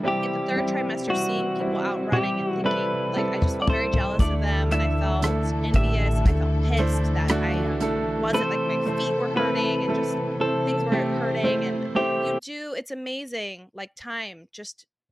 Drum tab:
HH |----------------|x-x-x-x-x-x-x-x-|----------------|
SD |----------------|-r--r-------r---|----------------|
T1 |--------o-------|----------------|----------------|
T2 |-------------o--|----------------|----------------|
FT |--------------oo|----------------|----------------|
BD |----------------|o-----o-o-------|----------------|